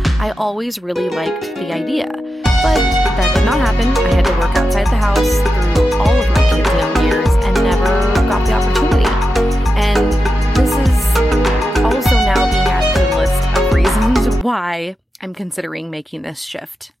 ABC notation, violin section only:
X:1
M:4/4
L:1/16
Q:1/4=100
K:F#mix
V:1 name="Violin section"
z16 | f z f f z d c z3 c z4 z | z2 B z3 B z c z d z4 z | z16 |
z16 | f z f f z d c z3 c z4 z |]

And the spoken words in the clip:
I always really liked the idea, but that did not happen. I had to work outside the house through all of my kids' young years and never got the opportunity. And this is also now being added to the list of reasons why I'm considering making this shift